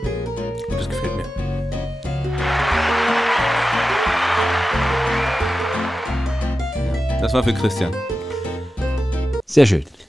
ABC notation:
X:1
M:4/4
L:1/16
Q:"Swing" 1/4=178
K:Bbm
V:1 name="Steel-string acoustic guitar"
A2 B6 d2 c4 d2- | d4 e4 f2 G4 A2 | =G2 B6 d2 c4 =A2- | =A4 A4 c2 B4 c2 |
=A2 c6 f2 e4 f2 | =d2 =e6 =g2 B4 c2 | =A2 B4 z2 c2 A4 B2 |]
V:2 name="Steel-string acoustic guitar"
[F,A,DFB]2 z2 [F,A,DFB] z3 [F,A,DFB]2 z2 [F,A,DFB] z3 | [D,F,B,DG]2 z2 [D,F,B,DG] z3 [D,F,B,DG]2 z2 [D,F,B,DG] z3 | [E,B,D=GB]2 z2 [E,B,DGB] z3 [E,B,DGB]2 z2 [E,B,DGB] z3 | [F,=A,CF=A]2 z2 [F,A,CFA] z3 [F,A,CFA]2 z2 [F,A,CFA] z3 |
[F,=A,CF=A]2 z2 [F,A,CFA] z3 [F,A,CFA]2 z2 [F,A,CFA] z3 | [C,=G,B,=E=G]2 z2 [C,G,B,EG] z3 [C,G,B,EG]2 z2 [C,G,B,EG] z3 | [F,CE=A]2 z2 [F,CEA] z3 [F,CEA]2 z2 [F,CEA] z3 |]
V:3 name="Upright bass" clef=bass
B,,,8 F,,,8 | G,,,8 D,,8 | E,,8 B,,,8 | F,,8 C,,8 |
F,,8 C,,8 | C,,8 =G,,8 | F,,8 C,,8 |]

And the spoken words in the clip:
Und das gefällt mir. Ja, das war für Christian. Sehr schön.